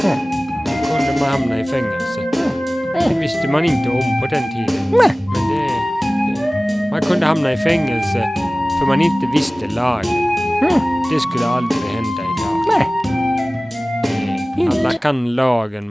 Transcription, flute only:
0.00 0.63 G#5 medium
0.66 1.34 F5 loud
1.32 1.65 E5 medium
1.66 2.29 C5 medium
2.33 2.95 C5 medium
2.94 3.01 F5 medium
3.00 3.52 E5 medium
3.50 3.68 F5 medium
3.67 5.01 G5 loud
5.28 5.37 C6 medium
5.36 6.03 A#5 loud
6.02 6.34 G#5 medium
6.34 6.98 D#5 medium
7.03 7.72 D#5 medium
7.70 8.22 G5 medium
8.21 8.39 G#5 medium
8.37 9.71 A#5 loud
10.05 10.72 G#5 loud
10.71 11.06 A#5 medium
11.04 11.73 C#6 medium
11.72 12.39 C6 medium
12.38 13.04 A#5 loud
13.05 13.39 G5 loud
13.38 13.71 E5 medium
13.72 14.07 F5 medium
14.05 14.45 G5 medium
14.72 14.97 E5 loud

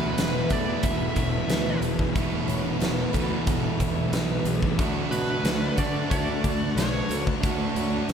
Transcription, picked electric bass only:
0.17 0.42 E1 medium
0.51 0.75 E2 medium
0.84 1.08 E1 medium
1.16 1.41 E1 medium
1.49 1.73 D2 medium
1.81 2.06 E1 medium
2.16 2.40 E1 medium
2.47 2.72 E1 medium
2.79 3.05 E1 medium
3.14 3.39 D2 medium
3.47 3.71 E1 loud
3.80 4.04 E1 medium
4.11 4.37 B1 medium
4.44 4.70 B1 medium
4.79 5.04 D2 medium
5.10 5.36 B2 medium
5.44 5.69 D2 medium
5.78 6.03 D3 medium
6.11 6.36 D2 medium
6.44 6.69 D2 medium
6.76 7.01 B1 medium
7.09 7.34 D2 medium
7.43 7.68 D2 medium
7.76 8.00 D2 medium
8.09 8.13 D2 medium

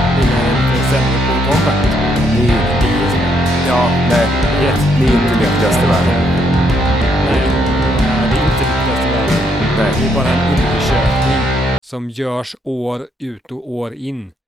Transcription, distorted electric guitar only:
0.00 0.21 F2 medium
0.00 0.22 C3 medium
0.00 0.22 F3 loud
0.22 0.54 D2 medium
0.22 0.54 A2 loud
0.22 0.54 D3 loud
0.54 1.51 C3 medium
0.54 1.51 G3 loud
0.54 1.51 C4 loud
1.52 1.83 G2 loud
1.52 1.83 D3 loud
1.52 1.84 G3 loud
1.84 2.15 D2 loud
1.84 2.16 A2 loud
1.84 2.16 D3 loud
2.16 2.42 D2 medium
2.16 2.43 A2 medium
2.49 2.80 F2 medium
2.49 2.80 C3 loud
2.49 2.81 F3 loud
2.81 3.12 G2 loud
2.81 3.13 D3 loud
2.81 3.13 G3 loud
3.13 4.09 F2 medium
3.13 4.09 C3 loud
3.13 4.10 F3 loud
4.10 4.42 C3 medium
4.10 4.42 G3 loud
4.10 4.42 C4 loud
4.42 4.74 G2 loud
4.42 4.74 D3 loud
4.42 4.75 G3 loud
4.75 5.01 G2 medium
4.75 5.01 D3 medium
5.07 5.39 A#2 medium
5.07 5.39 F3 medium
5.07 5.39 A#3 loud
5.40 5.71 G2 loud
5.40 5.72 D3 loud
5.40 5.72 G3 loud
5.72 6.68 F2 loud
5.72 6.68 C3 loud
5.72 6.68 F3 loud
6.69 7.01 C3 loud
6.69 7.01 G3 medium
6.69 7.01 C4 loud
7.02 7.35 G2 loud
7.02 7.35 D3 loud
7.02 7.35 G3 loud
7.35 7.98 C3 loud
7.35 7.98 G3 loud
7.35 7.98 C4 loud
7.99 8.31 D2 loud
7.99 8.31 A2 loud
7.99 8.32 D3 loud
8.31 9.27 C3 medium
8.31 9.27 G3 loud
8.31 9.28 C4 loud
9.27 9.59 G2 loud
9.27 9.59 D3 loud
9.27 9.59 G3 loud
9.60 9.92 D2 medium
9.60 9.92 A2 loud
9.60 9.92 D3 loud
9.93 10.19 D2 medium
9.93 10.19 A2 medium
10.25 10.56 F2 loud
10.25 10.57 C3 loud
10.25 10.57 F3 loud
10.58 10.89 D2 medium
10.58 10.90 A2 loud
10.58 10.90 D3 loud
10.89 11.78 C3 medium
10.89 11.78 G3 loud
10.89 11.78 C4 loud

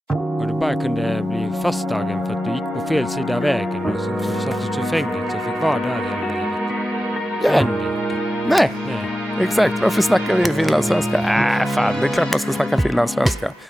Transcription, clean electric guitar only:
0.13 3.88 D#3 medium
0.60 1.52 C#4 medium
1.07 2.00 F#3 medium
1.54 2.46 C#4 medium
2.01 2.94 F#3 medium
2.47 3.97 C#4 medium
2.94 3.88 F#3 medium
3.41 3.98 F4 medium
3.88 7.63 G#3 medium
4.35 5.28 F#4 medium
4.82 5.74 B3 medium
5.29 6.21 F#4 medium
5.76 6.68 B3 medium
6.23 7.73 F#4 medium
6.70 7.73 B3 medium
7.16 8.60 A#4 medium
7.63 11.38 A#2 medium
8.10 9.03 D#4 medium
8.57 9.50 G#3 medium
9.04 9.96 D#4 medium
9.51 10.44 G#3 medium
9.97 10.90 D#4 medium
10.44 12.31 G#3 medium
10.91 11.14 D#4 medium
11.14 11.47 F4 medium
11.38 13.35 C#3 medium
11.85 12.78 B3 medium
12.32 13.35 G#3 medium
12.79 13.35 B3 medium

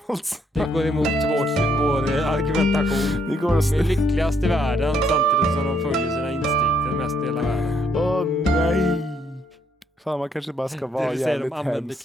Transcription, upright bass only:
0.56 1.21 D2 medium
1.56 2.54 A1 medium
2.54 3.16 G1 medium
3.49 4.44 G1 medium
4.44 5.08 A1 medium
5.42 6.42 E2 medium
6.42 7.07 D2 medium
7.43 8.09 A1 medium
8.45 8.92 D2 medium

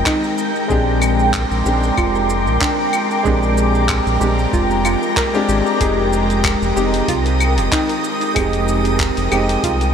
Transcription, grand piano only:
0.00 0.40 G#3 medium
0.00 0.40 C4 medium
0.00 0.40 D#4 medium
0.00 0.40 G4 medium
0.68 1.61 G#3 medium
0.68 1.62 C4 medium
0.68 1.62 D4 medium
0.68 1.63 G4 medium
1.64 3.21 G#3 medium
1.64 3.21 C4 medium
1.64 3.22 D4 medium
1.64 3.23 G4 medium
3.23 4.16 G#3 medium
3.23 4.17 C4 medium
3.23 4.18 D4 medium
3.23 4.18 G4 medium
4.19 5.30 G#3 medium
4.19 5.30 C4 medium
4.19 5.31 D4 medium
4.19 5.31 G4 medium
5.34 5.77 G#3 medium
5.34 5.77 C4 medium
5.34 5.77 D4 medium
5.34 5.78 G4 loud
5.79 6.72 G#3 medium
5.79 6.73 C4 medium
5.79 6.73 D#4 medium
5.79 6.74 G4 medium
6.75 8.32 G#3 medium
6.75 8.32 C4 medium
6.75 8.33 D#4 medium
6.75 8.33 G4 medium
8.34 9.27 G#3 medium
8.34 9.28 C4 medium
8.34 9.28 D#4 medium
8.34 9.29 G4 medium
9.30 9.94 G#3 medium
9.30 9.94 C4 medium
9.30 9.94 D#4 medium
9.30 9.94 G4 medium

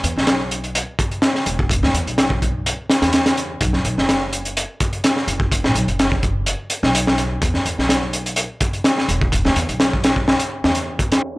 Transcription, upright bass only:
0.03 0.12 E2 loud
0.16 0.81 B1 medium
1.46 1.84 E1 medium
1.83 1.90 E2 medium
1.94 2.03 E2 medium
2.07 2.71 B1 medium
3.02 3.55 E2 medium
3.61 3.77 B1 medium
3.85 3.93 B1 loud
3.98 4.62 F#1 medium
5.27 5.66 F#1 medium
5.64 5.72 B1 loud
5.75 5.84 B1 loud
5.88 6.52 F#1 medium
6.83 7.36 B1 medium
7.42 7.58 E2 loud
7.65 7.74 E2 loud
7.78 8.43 B1 medium
9.08 9.46 E1 medium
9.45 9.52 E2 loud
9.56 9.65 E2 loud
9.69 10.33 B1 medium
10.64 11.17 E2 loud

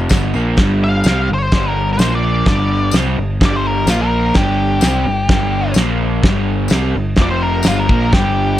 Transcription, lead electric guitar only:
0.84 1.28 F5 medium
1.34 1.44 D5 medium
1.44 1.68 C5 medium
1.68 1.89 A#4 medium
1.93 2.13 C5 medium
2.15 2.47 D5 medium
2.48 2.93 D5 medium
3.45 3.56 D5 medium
3.56 3.67 C5 medium
3.67 3.88 A#4 medium
3.90 4.00 F4 medium
4.01 4.35 A#4 loud
4.37 5.73 G4 loud
7.22 7.30 D5 loud
7.31 7.42 C5 medium
7.42 7.65 A#4 medium
7.68 7.78 F4 medium
7.79 8.13 A#4 medium
8.14 8.59 G4 medium

